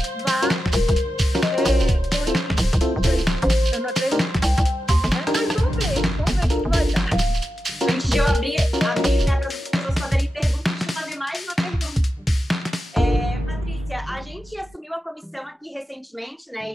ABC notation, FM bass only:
X:1
M:4/4
L:1/16
Q:"Swing 16ths" 1/4=130
K:Gm
V:1 name="FM bass" clef=bass
z6 E,,, E,,, z6 B,,, D,,,- | D,,,4 z2 D,,, D,,, z D,,,4 A,,,3 | z6 C,, C,, z2 E,, G,,, z4 | z6 G,,, G,,, z G,,,4 D,,,3 |
z6 E,,, E,,, z6 B,,, E,,, | z16 | z16 | G,,,2 z12 z2 |]